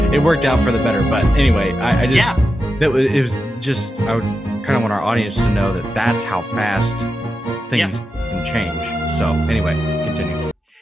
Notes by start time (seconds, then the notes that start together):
Already playing: F3 G#3 C#5 F5
0.07 taiko low-mid
0.30 G#3 C#4
0.54 C#2 C#4
0.76 C#2 G#3 C4 F4
0.99 C#2 G#4, taiko low-mid
1.22 A#1 A#2 F3 A#3 C#4, taiko
1.46 taiko low-mid
1.91 A#1 A#2 C#4, taiko high
2.14 A#1 A#2 F4, taiko mid
2.37 A#1 A#2 G#4, taiko low
2.58 G#1 G#2 A#3 C4 G#4 A#4 C5, taiko, triangle
2.83 G#2 G#4
3.07 G#2 D#4 G#4
3.29 G#2 G#4 A#4
3.76 G#2 D#4 G#4
3.98 G#1 G#2 G#4 A#4
4.21 G#2 G#4
4.44 G#2 D#4 G#4
4.68 G#2 G#4 A#4
5.14 G#2 D#4 G#4
5.37 A#1 A#2 A#3 C#4 F4 A#4 C#5, taiko
5.60 A#2 F4
5.83 A#2 C#4 F4
6.06 A#2 F4 A#4
6.53 A#2 C#4 F4
6.76 A#1 A#2 F4 A#4
6.99 A#2 F4
7.22 A#2 C#4 F4
7.45 A#2 F4 A#4
7.92 A#2 C#4 F4
8.13 D#2 F#3 F#4 C5 F5, taiko
8.39 A#3 F4
8.62 F#3 F#4 A#4
8.85 A#3 F4
9.07 F#3 F#4 G#4
9.30 A#3 F4
9.52 F#3 F#4 D#5
9.78 A#3 F4
10.00 F#3 F#4
10.23 A#3 F4
10.45 F#3 F#4 A#4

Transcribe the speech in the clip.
It worked out for the better, but anyway, I, I just. Yeah that was it was just I would kind of want our audience to know that that's how fast things yeah. can change. So anyway, continue.